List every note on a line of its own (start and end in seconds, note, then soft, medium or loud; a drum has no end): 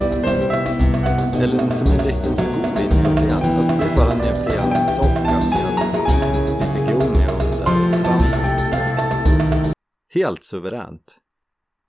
0.00 0.24 G2 medium
0.00 0.18 G3 medium
0.00 0.35 B3 medium
0.00 0.35 E4 medium
0.00 0.35 G4 medium
0.00 0.23 D5 medium
0.00 pandeiro medium
0.12 pandeiro medium
0.12 shaker medium
0.12 surdo soft
0.23 0.77 C3 medium
0.23 0.71 G3 medium
0.23 0.49 C5 medium
0.23 pandeiro medium
0.23 tamborim medium
0.23 shaker medium
0.23 surdo medium
0.40 0.62 B3 medium
0.40 0.62 E4 medium
0.40 0.62 G4 medium
0.40 pandeiro soft
0.40 shaker soft
0.50 1.01 E5 loud
0.50 pandeiro medium
0.50 tamborim medium
0.50 shaker medium
0.64 1.01 B3 medium
0.64 1.01 E4 medium
0.64 1.01 G4 medium
0.64 pandeiro medium
0.64 tamborim medium
0.64 shaker medium
0.64 surdo soft
0.79 1.29 G2 medium
0.79 1.24 C3 medium
0.79 pandeiro medium
0.79 shaker medium
0.79 surdo medium
0.94 pandeiro soft
0.94 tamborim medium
0.94 shaker soft
1.03 1.22 B3 medium
1.03 1.23 E4 medium
1.03 1.23 G4 medium
1.03 3.12 F#5 medium
1.03 pandeiro medium
1.03 tamborim medium
1.18 pandeiro medium
1.18 shaker medium
1.18 surdo soft
1.32 1.66 B2 loud
1.32 1.83 B2 medium
1.32 1.40 A3 medium
1.32 1.40 D#4 medium
1.32 1.41 G4 medium
1.32 pandeiro medium
1.32 shaker medium
1.32 surdo medium
1.46 1.81 A3 medium
1.46 1.82 D#4 medium
1.46 1.82 G4 medium
1.46 pandeiro soft
1.46 shaker soft
1.59 pandeiro medium
1.59 tamborim medium
1.59 shaker medium
1.70 1.84 B2 medium
1.70 pandeiro medium
1.70 tamborim medium
1.70 shaker medium
1.85 2.35 F#2 medium
1.85 2.30 F#3 medium
1.85 2.10 A3 medium
1.85 2.10 D#4 medium
1.85 2.10 G4 medium
1.85 pandeiro medium
1.85 shaker medium
1.85 surdo loud
1.99 pandeiro soft
1.99 tamborim medium
1.99 shaker soft
1.99 surdo soft
2.11 pandeiro medium
2.23 2.33 A3 medium
2.23 2.33 D#4 medium
2.23 2.33 G4 medium
2.23 pandeiro medium
2.23 shaker medium
2.23 surdo soft
2.38 2.88 B2 medium
2.38 2.83 F#3 medium
2.38 2.74 A3 medium
2.38 2.74 D#4 medium
2.38 pandeiro medium
2.38 tamborim medium
2.38 shaker medium
2.38 surdo medium
2.52 pandeiro soft
2.52 shaker soft
2.64 pandeiro medium
2.64 tamborim medium
2.76 2.99 A3 medium
2.76 2.99 D#4 medium
2.76 2.99 G4 medium
2.76 pandeiro medium
2.76 tamborim medium
2.76 shaker medium
2.76 surdo soft
2.90 3.41 F#2 medium
2.90 3.36 D#3 medium
2.90 pandeiro medium
2.90 shaker medium
2.90 surdo loud
3.04 3.27 A3 medium
3.04 3.27 D#4 medium
3.04 3.27 G4 medium
3.04 pandeiro soft
3.04 tamborim medium
3.04 shaker soft
3.17 pandeiro medium
3.17 tamborim medium
3.17 surdo soft
3.29 3.52 B3 medium
3.29 3.52 D4 medium
3.29 3.52 G4 medium
3.29 pandeiro medium
3.29 shaker medium
3.29 surdo soft
3.41 3.94 E3 medium
3.41 3.77 E3 loud
3.41 3.83 G5 medium
3.41 pandeiro medium
3.41 shaker medium
3.41 surdo medium
3.57 3.79 B3 medium
3.57 3.79 D4 medium
3.57 3.80 G4 medium
3.57 pandeiro soft
3.57 shaker soft
3.69 pandeiro medium
3.69 tamborim medium
3.79 3.96 E3 medium
3.79 4.18 B3 medium
3.79 4.18 D4 medium
3.79 4.18 G4 medium
3.79 4.18 E5 medium
3.79 pandeiro medium
3.79 tamborim medium
3.79 shaker medium
3.96 4.47 B2 medium
3.96 4.42 B2 medium
3.96 pandeiro medium
3.96 shaker medium
3.96 surdo loud
4.11 pandeiro soft
4.11 tamborim medium
4.11 shaker soft
4.11 surdo soft
4.20 4.47 B3 medium
4.20 4.47 D4 medium
4.20 4.48 G4 medium
4.20 4.49 D5 medium
4.20 pandeiro medium
4.35 pandeiro medium
4.35 shaker medium
4.35 surdo soft
4.47 4.94 B2 medium
4.47 4.99 E3 medium
4.47 4.52 E5 medium
4.47 pandeiro medium
4.47 tamborim medium
4.47 shaker medium
4.47 surdo medium
4.59 4.85 B3 medium
4.59 4.64 G5 medium
4.63 4.85 D4 medium
4.63 4.85 G4 medium
4.63 pandeiro soft
4.63 shaker soft
4.71 5.23 G5 loud
4.71 pandeiro medium
4.71 tamborim medium
4.71 shaker medium
4.87 5.24 B3 medium
4.87 5.24 D4 medium
4.87 5.24 G4 medium
4.87 pandeiro medium
4.87 tamborim medium
4.87 shaker medium
4.87 surdo soft
5.02 5.53 B2 medium
5.02 5.47 E3 medium
5.02 pandeiro medium
5.02 shaker medium
5.02 surdo medium
5.16 pandeiro soft
5.16 tamborim medium
5.16 shaker soft
5.25 5.46 B3 medium
5.25 5.51 A5 medium
5.25 pandeiro medium
5.25 tamborim medium
5.29 5.46 D4 medium
5.29 5.46 G4 medium
5.41 pandeiro medium
5.41 shaker medium
5.41 surdo soft
5.52 6.05 F#3 medium
5.52 5.89 F#3 loud
5.52 5.63 A#3 soft
5.52 5.63 E4 medium
5.52 5.63 G#4 medium
5.52 5.78 G#5 loud
5.52 pandeiro medium
5.52 shaker medium
5.52 surdo medium
5.69 5.91 A#3 medium
5.69 5.91 E4 medium
5.69 5.91 G#4 medium
5.69 pandeiro soft
5.69 shaker soft
5.77 5.98 A#5 loud
5.77 pandeiro medium
5.77 tamborim medium
5.93 6.07 F#3 medium
5.93 6.29 A#3 medium
5.93 6.30 E4 medium
5.93 6.30 G#4 medium
5.93 pandeiro medium
5.93 tamborim medium
5.93 shaker medium
5.99 6.07 A#5 medium
6.05 6.58 C#3 medium
6.05 6.53 C#3 medium
6.05 7.09 G#5 medium
6.05 pandeiro medium
6.05 shaker medium
6.05 surdo medium
6.22 pandeiro soft
6.22 tamborim medium
6.22 shaker soft
6.22 surdo soft
6.33 6.69 A#3 medium
6.33 6.69 E4 medium
6.33 6.70 G#4 medium
6.33 pandeiro medium
6.47 pandeiro medium
6.47 shaker medium
6.47 surdo soft
6.60 7.06 C#3 medium
6.60 7.11 F#3 soft
6.60 pandeiro medium
6.60 tamborim medium
6.60 shaker medium
6.60 surdo medium
6.74 6.97 A#3 medium
6.74 6.97 E4 medium
6.74 6.97 G#4 medium
6.74 pandeiro soft
6.74 shaker soft
6.88 pandeiro medium
6.88 tamborim medium
6.98 7.35 A#3 medium
6.98 7.35 E4 medium
6.98 7.36 G#4 medium
6.98 pandeiro medium
6.98 tamborim medium
6.98 shaker medium
6.98 surdo soft
7.14 7.59 C3 medium
7.14 pandeiro medium
7.14 shaker medium
7.14 surdo medium
7.28 pandeiro soft
7.28 tamborim medium
7.28 shaker soft
7.39 7.64 A#3 medium
7.39 7.65 E4 medium
7.39 7.65 G#4 medium
7.39 pandeiro medium
7.39 tamborim medium
7.39 surdo soft
7.52 pandeiro medium
7.52 shaker medium
7.52 surdo soft
7.66 8.01 F3 loud
7.66 8.18 F3 medium
7.66 7.75 A3 medium
7.66 7.75 E4 soft
7.66 7.75 G4 medium
7.66 9.73 A4 medium
7.66 8.03 C6 loud
7.66 pandeiro medium
7.66 shaker medium
7.66 surdo medium
7.80 8.03 A3 medium
7.80 8.03 E4 medium
7.80 8.03 G4 medium
7.80 pandeiro soft
7.80 shaker soft
7.93 pandeiro medium
7.93 tamborim medium
7.93 shaker medium
8.04 8.20 F3 loud
8.04 8.41 A3 medium
8.04 8.41 E4 medium
8.04 8.41 G4 medium
8.04 8.42 A5 medium
8.04 pandeiro medium
8.04 tamborim medium
8.04 shaker medium
8.18 8.69 C3 medium
8.18 8.65 C3 medium
8.18 pandeiro medium
8.18 shaker medium
8.18 surdo medium
8.33 pandeiro soft
8.33 tamborim medium
8.33 shaker soft
8.33 surdo soft
8.44 8.70 A3 medium
8.44 8.71 E4 medium
8.44 8.71 G4 medium
8.44 8.72 G5 medium
8.44 pandeiro medium
8.44 shaker medium
8.58 pandeiro medium
8.58 shaker medium
8.58 surdo soft
8.72 9.18 C3 medium
8.72 9.23 F3 medium
8.72 8.97 F5 medium
8.72 pandeiro medium
8.72 tamborim medium
8.72 shaker medium
8.72 surdo medium
8.85 9.08 A3 medium
8.85 9.08 E4 medium
8.85 9.08 G4 medium
8.85 pandeiro soft
8.85 shaker soft
8.97 9.47 A5 medium
8.97 pandeiro medium
8.97 tamborim medium
8.97 shaker medium
9.10 9.47 A3 medium
9.10 9.47 E4 medium
9.10 9.47 G4 medium
9.10 pandeiro medium
9.10 tamborim medium
9.10 shaker medium
9.10 surdo soft
9.25 9.73 C3 medium
9.25 9.71 D#3 medium
9.25 pandeiro medium
9.25 shaker medium
9.25 surdo loud
9.40 pandeiro soft
9.40 tamborim medium
9.40 shaker soft
9.50 9.73 A3 medium
9.50 9.73 E4 medium
9.50 9.73 G4 medium
9.50 pandeiro medium
9.50 tamborim medium
9.64 pandeiro medium
9.64 shaker medium
9.64 surdo soft